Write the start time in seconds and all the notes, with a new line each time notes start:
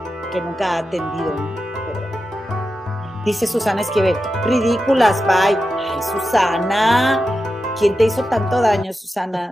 Already playing: E2 B2 E3 E4 G4 A4
0.05 B4, tabla te
0.23 B2 C5, tabla na
0.32 B4
0.62 tabla tin
0.76 E3
0.98 F#4, tabla tin, tabla ge
1.18 G4, tabla na
1.23 E3
1.28 tabla ke
1.37 A4, tabla na, tabla ge
1.56 B4, tabla te
1.71 E2 C5, tabla na, tabla ge
1.93 B4, tabla ge
2.11 A4, tabla tin, tabla ge
2.21 B2
2.32 G4
2.49 B2 F#4, tabla tin, tabla ge
2.86 tabla na, tabla ge
2.99 E3
3.05 tabla te
3.14 tabla ge
3.24 tabla te
3.33 tabla te
3.42 tabla ke
3.47 E3
3.51 tabla te
3.60 A4, tabla tin, tabla ge
3.69 B4
3.78 C5
3.88 D5
3.95 E2 B4, tabla tin, tabla ge
4.05 C5
4.15 D5, tabla na
4.24 E5, tabla ke
4.34 B4, tabla na, tabla ge
4.43 B2 C5
4.52 D5, tabla te
4.61 E5, tabla ge
4.70 C5, tabla na
4.79 B4
4.88 E3 A4, tabla na
4.97 G4
5.07 B4, tabla tin, tabla ge
5.16 A4
5.25 G4
5.34 E3 F#4
5.43 A4, tabla tin
5.51 G4
5.61 F#4, tabla na
5.70 E4
5.81 E2, tabla na
5.89 B4
5.98 A4
6.07 G4
6.16 F#4, tabla te
6.26 A4, tabla te
6.34 B2 G4, tabla ke
6.43 F#4, tabla te
6.53 E4, tabla tin
6.62 E5
6.80 E3
6.85 G4
6.90 F#4, tabla tin, tabla ge
7.09 G4
7.27 E3 A4, tabla na, tabla ge
7.45 B4, tabla ge
7.64 C5, tabla na, tabla ge
7.76 E2
7.82 B4, tabla te
8.00 A4, tabla na, tabla ge
8.18 G4, tabla te
8.23 B2
8.36 F#4, tabla tin, tabla ge
8.43 F#4
8.48 F#4
8.54 F#4
8.61 F#4
8.67 F#4
8.71 E3 F#4, tabla na, tabla ge
8.78 F#4